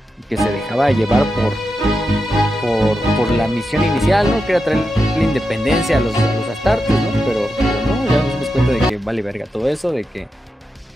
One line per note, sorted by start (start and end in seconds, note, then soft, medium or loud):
0.38 0.46 G#1 soft
0.38 0.47 G#2 soft
0.38 0.61 D#4 soft
0.38 0.62 G#4 soft
0.38 4.22 B4 soft
0.87 0.96 G#1 soft
0.87 0.96 G#2 soft
0.87 0.96 B3 soft
0.87 0.95 D#4 soft
1.11 1.20 G#1 soft
1.11 1.20 G#2 soft
1.11 1.34 D#4 soft
1.11 1.34 G#4 soft
1.35 1.44 G#1 soft
1.35 1.45 G#2 soft
1.35 1.43 D#4 soft
1.35 1.45 D#4 soft
1.84 1.92 G#1 soft
1.84 1.92 G#2 soft
1.84 2.07 D#4 soft
1.84 2.07 G#4 soft
2.08 2.16 G#1 soft
2.08 2.17 G#2 soft
2.08 2.16 D#4 soft
2.08 2.17 D#4 soft
2.32 2.40 G#1 soft
2.32 2.41 G#2 soft
2.32 2.55 D#4 soft
2.32 2.55 G#4 soft
2.80 2.89 G#1 soft
2.80 2.89 G#2 soft
2.80 2.89 B3 soft
2.80 2.88 D#4 soft
3.04 3.12 G#1 soft
3.04 3.13 G#2 soft
3.04 3.27 D#4 soft
3.04 3.27 G#4 soft
3.28 3.37 G#1 soft
3.28 3.36 G#2 soft
3.28 3.36 D#4 soft
3.28 3.37 D#4 soft
3.76 3.84 G#1 soft
3.76 3.84 G#2 soft
3.76 3.99 D#4 soft
3.76 4.00 G#4 soft
4.00 4.09 G#1 soft
4.00 4.08 G#2 soft
4.00 4.08 D#4 soft
4.00 4.09 D#4 soft
4.24 4.32 A1 soft
4.24 4.32 A2 soft
4.24 4.47 C#4 soft
4.24 4.47 F#4 soft
4.24 8.89 C#5 soft
4.73 4.81 A1 soft
4.73 4.81 A2 soft
4.73 4.81 A3 soft
4.73 4.82 C#4 soft
4.97 5.05 A1 soft
4.97 5.05 A2 medium
4.97 5.20 C#4 soft
4.97 5.20 F#4 soft
5.21 5.29 A1 soft
5.21 5.29 A2 soft
5.21 5.29 C#4 soft
5.21 5.30 C#4 soft
5.69 5.77 A1 soft
5.69 5.77 A2 medium
5.69 5.92 C#4 medium
5.69 5.92 F#4 medium
5.93 6.01 A1 soft
5.93 6.01 A2 soft
5.93 6.01 C#4 soft
5.93 6.02 C#4 soft
6.17 6.26 A1 soft
6.17 6.25 A2 medium
6.17 6.40 C#4 soft
6.17 6.39 F#4 soft
6.65 6.74 A1 soft
6.65 6.73 A2 soft
6.65 6.73 A3 soft
6.65 6.73 C#4 soft
6.88 6.98 A1 medium
6.88 6.97 A2 medium
6.88 7.11 C#4 soft
6.88 7.12 F#4 soft
7.12 7.21 A1 soft
7.12 7.21 A2 soft
7.12 7.20 C#4 soft
7.12 7.22 C#4 soft
7.60 7.69 A1 medium
7.60 7.69 A2 medium
7.60 7.83 C#4 medium
7.60 7.84 F#4 medium
7.85 7.93 A1 soft
7.85 7.93 A2 soft
7.85 7.93 C#4 soft
7.85 7.94 C#4 soft
8.09 8.17 B1 medium
8.09 8.17 B2 medium
8.09 8.32 D#4 medium
8.09 8.32 F#4 soft
8.56 8.64 B1 soft
8.56 8.65 B2 soft
8.56 8.67 B3 soft
8.56 8.65 D#4 soft
8.80 8.89 B1 medium
8.80 8.88 B2 medium
8.80 8.89 D#4 medium
8.80 8.89 F#4 medium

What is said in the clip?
que se dejaba llevar por, por, por la misión inicial, ¿no? Que era traer la independencia a los, a los astartes, ¿no? Pero, pero no, ya nos dimos cuenta de que vale verga todo eso, de que